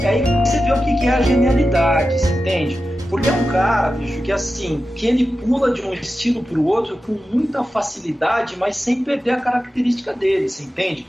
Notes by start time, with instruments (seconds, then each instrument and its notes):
Already playing: nylon-string guitar C#3 A#3 D#4 F4, grand piano C#4 F4 A#4 D#5
0.00 upright bass G#1, vibraphone C#5
0.23 upright bass G#1, nylon-string guitar G#2 A#3 D#4 F4, vibraphone F5, kick, snare
0.47 nylon-string guitar A#3 D#4 F4, cross-stick, snare
0.74 snare
0.98 vibraphone D#5, kick, snare
1.20 upright bass A#1, nylon-string guitar A#2 G#3 C#4, grand piano C#4 G#4, kick, cross-stick, snare
1.24 nylon-string guitar F4, grand piano A#4 F5, vibraphone C#5
1.48 upright bass A#1, snare
1.74 vibraphone C#5, snare
1.98 upright bass F2, vibraphone C5, kick, snare
2.22 nylon-string guitar F2 G#3 C#4 F4, upright bass F2, kick, cross-stick, snare
2.26 vibraphone A#4
2.48 snare
2.73 snare
2.98 kick, snare
3.16 nylon-string guitar A#2, grand piano C#4 G#4
3.22 upright bass A#1, nylon-string guitar G#3, vibraphone A#4, grand piano A#4, snare, crash
3.28 nylon-string guitar C#4 F4, grand piano F5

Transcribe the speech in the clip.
Aí você vê o que é a genialidade, você entende? Porque é um cara, bicho, que assim, que ele pula de um estilo pro outro com muita facilidade, mas sem perder a característica dele, você entende?